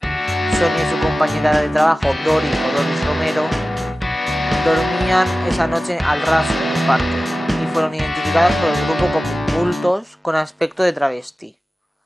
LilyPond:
<<
  \new Staff \with { instrumentName = "Clean electric guitar" } { \time 4/4 \key e \minor \tempo 4 = 121 <fis a d' fis'>1 | <e b e' g'>1 | <fis b d' fis'>1 | <e b e' g'>1 |
<a d' fis'>1 | }
  \new Staff \with { instrumentName = "Overdriven electric guitar" } { \time 4/4 \key e \minor <d a d' fis'>1 | <e, b, e g b g'>1 | <b, fis b d' fis'>1 | <e, b, e g b g'>1 |
<d a d' fis'>1 | }
  \new Staff \with { instrumentName = "Picked electric bass" } { \clef bass \time 4/4 \key e \minor d,16 r16 fis,4 d,16 r16 d,16 r16 a,,8 d,8 r8 | e,16 r16 d,8 r8 e8 e,8 r8 a,,8 b,,8 | b,,16 r16 d,4 b,,16 r16 b,,16 r16 fis,8 b,,8 r8 | e,16 r16 d,8 r8 e8 e,8 r8 e8 r8 |
d,16 r16 fis,4 d,16 r16 d,16 r16 a,,8 a,,8 r8 | }
  \new DrumStaff \with { instrumentName = "Drums" } \drummode { \time 4/4 bd8 hh8 <bd sn>8 hh8 bd8 hh8 <bd sn>8 hh8 | bd8 hh8 <bd sn>8 hh8 bd8 hh8 <bd sn>8 hh8 | bd8 hh8 <bd sn>8 hh8 bd8 hh8 <bd sn>8 hh8 | bd8 hh8 <bd sn>8 hh8 bd8 <hh sn>8 <bd sn>8 hh8 |
bd8 hh8 <bd sn>8 hh8 bd8 hh8 <bd sn>8 hh8 | }
>>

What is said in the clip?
Sonia y su compañera de trabajo, Dori o Doris Romero, dormían esa noche al raso en el parque y fueron identificadas por el grupo como bultos con aspecto de travesti.